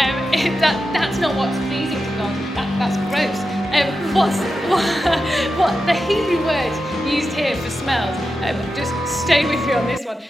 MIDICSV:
0, 0, Header, 1, 6, 480
1, 0, Start_track
1, 0, Tempo, 624350
1, 38, Time_signature, 4, 2, 24, 8
1, 7669, End_track
2, 0, Start_track
2, 0, Title_t, "Transistor combo organ"
2, 0, Program_c, 0, 18
2, 0, Note_on_c, 0, 72, 109
2, 255, Note_off_c, 0, 72, 0
2, 297, Note_on_c, 0, 70, 96
2, 512, Note_off_c, 0, 70, 0
2, 540, Note_on_c, 0, 69, 98
2, 777, Note_off_c, 0, 69, 0
2, 786, Note_on_c, 0, 67, 94
2, 1703, Note_off_c, 0, 67, 0
2, 2199, Note_on_c, 0, 66, 79
2, 2902, Note_on_c, 0, 67, 100
2, 2941, Note_off_c, 0, 66, 0
2, 3380, Note_on_c, 0, 70, 93
2, 3406, Note_off_c, 0, 67, 0
2, 3839, Note_off_c, 0, 70, 0
2, 3865, Note_on_c, 0, 72, 109
2, 4103, Note_on_c, 0, 74, 108
2, 4119, Note_off_c, 0, 72, 0
2, 4560, Note_off_c, 0, 74, 0
2, 4581, Note_on_c, 0, 72, 102
2, 5518, Note_off_c, 0, 72, 0
2, 6042, Note_on_c, 0, 66, 89
2, 6278, Note_on_c, 0, 67, 87
2, 6286, Note_off_c, 0, 66, 0
2, 6766, Note_on_c, 0, 71, 114
2, 6771, Note_off_c, 0, 67, 0
2, 7210, Note_off_c, 0, 71, 0
2, 7248, Note_on_c, 0, 73, 97
2, 7481, Note_on_c, 0, 72, 108
2, 7488, Note_off_c, 0, 73, 0
2, 7669, Note_off_c, 0, 72, 0
2, 7669, End_track
3, 0, Start_track
3, 0, Title_t, "Distorted electric guitar"
3, 0, Program_c, 1, 30
3, 26, Note_on_c, 1, 48, 88
3, 38, Note_on_c, 1, 55, 96
3, 52, Note_on_c, 1, 60, 110
3, 383, Note_off_c, 1, 60, 0
3, 393, Note_on_c, 1, 60, 72
3, 413, Note_off_c, 1, 55, 0
3, 416, Note_on_c, 1, 55, 60
3, 498, Note_off_c, 1, 48, 0
3, 507, Note_on_c, 1, 48, 94
3, 518, Note_off_c, 1, 55, 0
3, 522, Note_on_c, 1, 55, 99
3, 526, Note_off_c, 1, 60, 0
3, 535, Note_on_c, 1, 60, 116
3, 745, Note_off_c, 1, 48, 0
3, 748, Note_off_c, 1, 60, 0
3, 750, Note_off_c, 1, 55, 0
3, 858, Note_on_c, 1, 60, 69
3, 885, Note_on_c, 1, 55, 63
3, 1086, Note_off_c, 1, 60, 0
3, 1095, Note_on_c, 1, 60, 80
3, 1117, Note_off_c, 1, 55, 0
3, 1120, Note_on_c, 1, 55, 58
3, 1217, Note_on_c, 1, 48, 72
3, 1228, Note_off_c, 1, 55, 0
3, 1231, Note_on_c, 1, 55, 82
3, 1233, Note_off_c, 1, 60, 0
3, 1242, Note_on_c, 1, 60, 85
3, 1330, Note_off_c, 1, 60, 0
3, 1341, Note_off_c, 1, 55, 0
3, 1442, Note_off_c, 1, 48, 0
3, 1451, Note_on_c, 1, 48, 86
3, 1469, Note_on_c, 1, 55, 103
3, 1477, Note_on_c, 1, 60, 103
3, 1688, Note_off_c, 1, 48, 0
3, 1697, Note_on_c, 1, 48, 79
3, 1712, Note_off_c, 1, 55, 0
3, 1712, Note_off_c, 1, 60, 0
3, 1715, Note_on_c, 1, 55, 87
3, 1721, Note_on_c, 1, 60, 87
3, 1808, Note_off_c, 1, 60, 0
3, 1817, Note_on_c, 1, 60, 81
3, 1841, Note_off_c, 1, 55, 0
3, 1844, Note_on_c, 1, 55, 66
3, 1934, Note_off_c, 1, 48, 0
3, 1934, Note_off_c, 1, 60, 0
3, 1936, Note_on_c, 1, 43, 99
3, 1949, Note_on_c, 1, 50, 108
3, 1955, Note_off_c, 1, 55, 0
3, 1958, Note_on_c, 1, 55, 101
3, 2305, Note_off_c, 1, 55, 0
3, 2308, Note_on_c, 1, 55, 77
3, 2326, Note_off_c, 1, 50, 0
3, 2336, Note_on_c, 1, 50, 65
3, 2418, Note_off_c, 1, 43, 0
3, 2427, Note_on_c, 1, 43, 108
3, 2428, Note_off_c, 1, 50, 0
3, 2437, Note_on_c, 1, 50, 104
3, 2446, Note_off_c, 1, 55, 0
3, 2449, Note_on_c, 1, 55, 117
3, 2665, Note_off_c, 1, 43, 0
3, 2666, Note_off_c, 1, 50, 0
3, 2672, Note_off_c, 1, 55, 0
3, 2788, Note_on_c, 1, 55, 73
3, 2812, Note_on_c, 1, 50, 63
3, 3017, Note_off_c, 1, 55, 0
3, 3020, Note_on_c, 1, 55, 74
3, 3040, Note_off_c, 1, 50, 0
3, 3049, Note_on_c, 1, 50, 63
3, 3137, Note_on_c, 1, 43, 70
3, 3146, Note_off_c, 1, 50, 0
3, 3156, Note_on_c, 1, 50, 77
3, 3160, Note_off_c, 1, 55, 0
3, 3163, Note_on_c, 1, 55, 88
3, 3268, Note_off_c, 1, 50, 0
3, 3271, Note_off_c, 1, 55, 0
3, 3376, Note_off_c, 1, 43, 0
3, 3385, Note_on_c, 1, 43, 91
3, 3399, Note_on_c, 1, 50, 93
3, 3407, Note_on_c, 1, 55, 110
3, 3621, Note_off_c, 1, 43, 0
3, 3630, Note_on_c, 1, 43, 75
3, 3636, Note_off_c, 1, 50, 0
3, 3646, Note_on_c, 1, 50, 82
3, 3655, Note_off_c, 1, 55, 0
3, 3658, Note_on_c, 1, 55, 93
3, 3743, Note_off_c, 1, 55, 0
3, 3746, Note_on_c, 1, 55, 70
3, 3765, Note_off_c, 1, 50, 0
3, 3774, Note_on_c, 1, 50, 64
3, 3860, Note_off_c, 1, 43, 0
3, 3864, Note_off_c, 1, 50, 0
3, 3868, Note_on_c, 1, 51, 90
3, 3880, Note_off_c, 1, 55, 0
3, 3883, Note_on_c, 1, 58, 105
3, 3891, Note_on_c, 1, 63, 102
3, 4216, Note_off_c, 1, 63, 0
3, 4225, Note_on_c, 1, 63, 78
3, 4245, Note_off_c, 1, 58, 0
3, 4254, Note_on_c, 1, 58, 65
3, 4344, Note_off_c, 1, 51, 0
3, 4353, Note_on_c, 1, 51, 93
3, 4361, Note_off_c, 1, 58, 0
3, 4365, Note_off_c, 1, 63, 0
3, 4370, Note_on_c, 1, 58, 106
3, 4374, Note_on_c, 1, 63, 104
3, 4576, Note_off_c, 1, 51, 0
3, 4582, Note_off_c, 1, 58, 0
3, 4590, Note_off_c, 1, 63, 0
3, 4709, Note_on_c, 1, 63, 74
3, 4729, Note_on_c, 1, 58, 64
3, 4936, Note_off_c, 1, 63, 0
3, 4946, Note_on_c, 1, 63, 79
3, 4964, Note_off_c, 1, 58, 0
3, 4974, Note_on_c, 1, 58, 64
3, 5067, Note_on_c, 1, 51, 70
3, 5073, Note_off_c, 1, 58, 0
3, 5082, Note_on_c, 1, 58, 77
3, 5084, Note_off_c, 1, 63, 0
3, 5093, Note_on_c, 1, 63, 85
3, 5182, Note_off_c, 1, 63, 0
3, 5190, Note_off_c, 1, 58, 0
3, 5292, Note_off_c, 1, 51, 0
3, 5302, Note_on_c, 1, 51, 86
3, 5314, Note_on_c, 1, 58, 90
3, 5326, Note_on_c, 1, 63, 98
3, 5537, Note_off_c, 1, 51, 0
3, 5546, Note_on_c, 1, 51, 70
3, 5554, Note_off_c, 1, 58, 0
3, 5561, Note_off_c, 1, 63, 0
3, 5563, Note_on_c, 1, 58, 76
3, 5571, Note_on_c, 1, 63, 90
3, 5664, Note_off_c, 1, 63, 0
3, 5673, Note_on_c, 1, 63, 72
3, 5682, Note_off_c, 1, 58, 0
3, 5692, Note_on_c, 1, 58, 60
3, 5777, Note_off_c, 1, 51, 0
3, 5781, Note_off_c, 1, 63, 0
3, 5781, Note_on_c, 1, 40, 99
3, 5790, Note_off_c, 1, 58, 0
3, 5797, Note_on_c, 1, 47, 93
3, 5806, Note_on_c, 1, 52, 105
3, 6124, Note_off_c, 1, 52, 0
3, 6133, Note_on_c, 1, 52, 76
3, 6157, Note_off_c, 1, 47, 0
3, 6166, Note_on_c, 1, 47, 68
3, 6255, Note_off_c, 1, 40, 0
3, 6264, Note_on_c, 1, 40, 100
3, 6270, Note_off_c, 1, 47, 0
3, 6279, Note_on_c, 1, 47, 96
3, 6281, Note_off_c, 1, 52, 0
3, 6291, Note_on_c, 1, 52, 117
3, 6500, Note_off_c, 1, 40, 0
3, 6508, Note_off_c, 1, 47, 0
3, 6509, Note_off_c, 1, 52, 0
3, 6631, Note_on_c, 1, 52, 72
3, 6658, Note_on_c, 1, 47, 64
3, 6860, Note_off_c, 1, 52, 0
3, 6870, Note_on_c, 1, 52, 79
3, 6887, Note_off_c, 1, 47, 0
3, 6896, Note_on_c, 1, 47, 61
3, 6992, Note_on_c, 1, 40, 77
3, 6995, Note_off_c, 1, 47, 0
3, 7004, Note_on_c, 1, 47, 84
3, 7006, Note_off_c, 1, 52, 0
3, 7015, Note_on_c, 1, 52, 75
3, 7101, Note_off_c, 1, 52, 0
3, 7111, Note_off_c, 1, 47, 0
3, 7202, Note_off_c, 1, 40, 0
3, 7211, Note_on_c, 1, 40, 90
3, 7228, Note_on_c, 1, 47, 102
3, 7238, Note_on_c, 1, 52, 98
3, 7450, Note_off_c, 1, 40, 0
3, 7459, Note_on_c, 1, 40, 85
3, 7465, Note_off_c, 1, 47, 0
3, 7474, Note_on_c, 1, 47, 79
3, 7477, Note_off_c, 1, 52, 0
3, 7486, Note_on_c, 1, 52, 87
3, 7570, Note_off_c, 1, 52, 0
3, 7580, Note_on_c, 1, 52, 79
3, 7598, Note_off_c, 1, 47, 0
3, 7607, Note_on_c, 1, 47, 56
3, 7669, Note_off_c, 1, 40, 0
3, 7669, Note_off_c, 1, 47, 0
3, 7669, Note_off_c, 1, 52, 0
3, 7669, End_track
4, 0, Start_track
4, 0, Title_t, "Picked electric bass"
4, 0, Program_c, 2, 34
4, 37, Note_on_c, 2, 36, 106
4, 218, Note_off_c, 2, 36, 0
4, 271, Note_on_c, 2, 36, 93
4, 454, Note_off_c, 2, 36, 0
4, 517, Note_on_c, 2, 34, 92
4, 698, Note_off_c, 2, 34, 0
4, 761, Note_on_c, 2, 36, 90
4, 940, Note_off_c, 2, 36, 0
4, 1003, Note_on_c, 2, 36, 94
4, 1361, Note_off_c, 2, 36, 0
4, 1485, Note_on_c, 2, 29, 90
4, 1843, Note_off_c, 2, 29, 0
4, 1964, Note_on_c, 2, 31, 96
4, 2142, Note_off_c, 2, 31, 0
4, 2209, Note_on_c, 2, 31, 87
4, 2385, Note_off_c, 2, 31, 0
4, 2449, Note_on_c, 2, 31, 90
4, 2805, Note_off_c, 2, 31, 0
4, 2932, Note_on_c, 2, 31, 91
4, 3107, Note_off_c, 2, 31, 0
4, 3171, Note_on_c, 2, 31, 91
4, 3346, Note_off_c, 2, 31, 0
4, 3411, Note_on_c, 2, 31, 87
4, 3587, Note_off_c, 2, 31, 0
4, 3653, Note_on_c, 2, 38, 94
4, 3828, Note_off_c, 2, 38, 0
4, 3881, Note_on_c, 2, 39, 100
4, 4060, Note_off_c, 2, 39, 0
4, 4128, Note_on_c, 2, 39, 91
4, 4304, Note_off_c, 2, 39, 0
4, 4368, Note_on_c, 2, 36, 91
4, 4544, Note_off_c, 2, 36, 0
4, 4605, Note_on_c, 2, 39, 91
4, 4782, Note_off_c, 2, 39, 0
4, 4845, Note_on_c, 2, 39, 97
4, 5201, Note_off_c, 2, 39, 0
4, 5313, Note_on_c, 2, 41, 94
4, 5673, Note_off_c, 2, 41, 0
4, 5799, Note_on_c, 2, 28, 99
4, 5978, Note_off_c, 2, 28, 0
4, 6036, Note_on_c, 2, 28, 95
4, 6216, Note_off_c, 2, 28, 0
4, 6277, Note_on_c, 2, 28, 91
4, 6635, Note_off_c, 2, 28, 0
4, 6749, Note_on_c, 2, 28, 93
4, 6931, Note_off_c, 2, 28, 0
4, 7001, Note_on_c, 2, 28, 85
4, 7178, Note_off_c, 2, 28, 0
4, 7232, Note_on_c, 2, 28, 98
4, 7413, Note_off_c, 2, 28, 0
4, 7470, Note_on_c, 2, 35, 90
4, 7652, Note_off_c, 2, 35, 0
4, 7669, End_track
5, 0, Start_track
5, 0, Title_t, "Muted distorted electric guitar strokes"
5, 753, Note_on_c, 9, 29, 47
5, 830, Note_off_c, 9, 29, 0
5, 1339, Note_on_c, 9, 29, 59
5, 1416, Note_off_c, 9, 29, 0
5, 2674, Note_on_c, 9, 29, 46
5, 2751, Note_off_c, 9, 29, 0
5, 3274, Note_on_c, 9, 29, 56
5, 3351, Note_off_c, 9, 29, 0
5, 4586, Note_on_c, 9, 29, 47
5, 4662, Note_off_c, 9, 29, 0
5, 5191, Note_on_c, 9, 29, 55
5, 5268, Note_off_c, 9, 29, 0
5, 6509, Note_on_c, 9, 29, 44
5, 6586, Note_off_c, 9, 29, 0
5, 7110, Note_on_c, 9, 29, 50
5, 7187, Note_off_c, 9, 29, 0
5, 7669, End_track
6, 0, Start_track
6, 0, Title_t, "Drums"
6, 32, Note_on_c, 9, 51, 116
6, 35, Note_on_c, 9, 36, 122
6, 109, Note_off_c, 9, 51, 0
6, 112, Note_off_c, 9, 36, 0
6, 278, Note_on_c, 9, 51, 71
6, 355, Note_off_c, 9, 51, 0
6, 515, Note_on_c, 9, 51, 100
6, 522, Note_on_c, 9, 38, 112
6, 592, Note_off_c, 9, 51, 0
6, 598, Note_off_c, 9, 38, 0
6, 758, Note_on_c, 9, 51, 78
6, 835, Note_off_c, 9, 51, 0
6, 881, Note_on_c, 9, 36, 92
6, 957, Note_off_c, 9, 36, 0
6, 997, Note_on_c, 9, 51, 106
6, 1074, Note_off_c, 9, 51, 0
6, 1240, Note_on_c, 9, 51, 81
6, 1242, Note_on_c, 9, 36, 91
6, 1316, Note_off_c, 9, 51, 0
6, 1318, Note_off_c, 9, 36, 0
6, 1478, Note_on_c, 9, 51, 98
6, 1484, Note_on_c, 9, 38, 120
6, 1555, Note_off_c, 9, 51, 0
6, 1561, Note_off_c, 9, 38, 0
6, 1721, Note_on_c, 9, 51, 76
6, 1798, Note_off_c, 9, 51, 0
6, 1964, Note_on_c, 9, 51, 98
6, 1965, Note_on_c, 9, 36, 123
6, 2040, Note_off_c, 9, 51, 0
6, 2041, Note_off_c, 9, 36, 0
6, 2203, Note_on_c, 9, 51, 68
6, 2280, Note_off_c, 9, 51, 0
6, 2439, Note_on_c, 9, 51, 96
6, 2445, Note_on_c, 9, 38, 107
6, 2516, Note_off_c, 9, 51, 0
6, 2522, Note_off_c, 9, 38, 0
6, 2683, Note_on_c, 9, 51, 84
6, 2760, Note_off_c, 9, 51, 0
6, 2804, Note_on_c, 9, 36, 93
6, 2880, Note_off_c, 9, 36, 0
6, 2922, Note_on_c, 9, 51, 100
6, 2999, Note_off_c, 9, 51, 0
6, 3162, Note_on_c, 9, 51, 79
6, 3164, Note_on_c, 9, 36, 96
6, 3239, Note_off_c, 9, 51, 0
6, 3241, Note_off_c, 9, 36, 0
6, 3291, Note_on_c, 9, 38, 37
6, 3368, Note_off_c, 9, 38, 0
6, 3403, Note_on_c, 9, 51, 104
6, 3409, Note_on_c, 9, 38, 112
6, 3480, Note_off_c, 9, 51, 0
6, 3486, Note_off_c, 9, 38, 0
6, 3644, Note_on_c, 9, 51, 74
6, 3721, Note_off_c, 9, 51, 0
6, 3876, Note_on_c, 9, 51, 113
6, 3881, Note_on_c, 9, 36, 113
6, 3953, Note_off_c, 9, 51, 0
6, 3958, Note_off_c, 9, 36, 0
6, 4115, Note_on_c, 9, 51, 75
6, 4121, Note_on_c, 9, 38, 30
6, 4192, Note_off_c, 9, 51, 0
6, 4198, Note_off_c, 9, 38, 0
6, 4354, Note_on_c, 9, 51, 111
6, 4360, Note_on_c, 9, 38, 112
6, 4431, Note_off_c, 9, 51, 0
6, 4437, Note_off_c, 9, 38, 0
6, 4598, Note_on_c, 9, 51, 81
6, 4675, Note_off_c, 9, 51, 0
6, 4718, Note_on_c, 9, 36, 86
6, 4795, Note_off_c, 9, 36, 0
6, 4829, Note_on_c, 9, 51, 102
6, 4906, Note_off_c, 9, 51, 0
6, 5073, Note_on_c, 9, 51, 81
6, 5077, Note_on_c, 9, 36, 93
6, 5150, Note_off_c, 9, 51, 0
6, 5153, Note_off_c, 9, 36, 0
6, 5316, Note_on_c, 9, 51, 107
6, 5322, Note_on_c, 9, 38, 112
6, 5393, Note_off_c, 9, 51, 0
6, 5399, Note_off_c, 9, 38, 0
6, 5439, Note_on_c, 9, 36, 80
6, 5516, Note_off_c, 9, 36, 0
6, 5561, Note_on_c, 9, 51, 72
6, 5638, Note_off_c, 9, 51, 0
6, 5796, Note_on_c, 9, 49, 107
6, 5797, Note_on_c, 9, 36, 120
6, 5873, Note_off_c, 9, 49, 0
6, 5874, Note_off_c, 9, 36, 0
6, 6042, Note_on_c, 9, 51, 65
6, 6119, Note_off_c, 9, 51, 0
6, 6277, Note_on_c, 9, 51, 88
6, 6283, Note_on_c, 9, 38, 108
6, 6354, Note_off_c, 9, 51, 0
6, 6360, Note_off_c, 9, 38, 0
6, 6516, Note_on_c, 9, 51, 75
6, 6593, Note_off_c, 9, 51, 0
6, 6637, Note_on_c, 9, 36, 95
6, 6713, Note_off_c, 9, 36, 0
6, 6758, Note_on_c, 9, 51, 104
6, 6835, Note_off_c, 9, 51, 0
6, 6996, Note_on_c, 9, 36, 91
6, 6999, Note_on_c, 9, 51, 84
6, 7073, Note_off_c, 9, 36, 0
6, 7076, Note_off_c, 9, 51, 0
6, 7240, Note_on_c, 9, 51, 106
6, 7246, Note_on_c, 9, 38, 113
6, 7316, Note_off_c, 9, 51, 0
6, 7323, Note_off_c, 9, 38, 0
6, 7471, Note_on_c, 9, 51, 81
6, 7548, Note_off_c, 9, 51, 0
6, 7669, End_track
0, 0, End_of_file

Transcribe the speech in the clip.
it, that, that's not what's pleasing to God. That, that's gross. Um, what's, what, what the Hebrew word used here for smelled, um, just stay with me on this one.